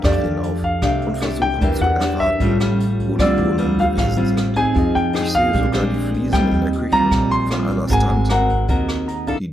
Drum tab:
HH |xxxxxxxx|xxxxxxxx|xxxxxxxx|xxxxxxxx|
SD |r---r-r-|--r--r--|r---r-r-|--r--r--|
BD |o--oo--o|o--oo--o|o--oo--o|o--oo--o|

HH |xxxxxxxx|xxxxxxxx|
SD |r---r-r-|--r--r--|
BD |o--oo--o|o--oo--o|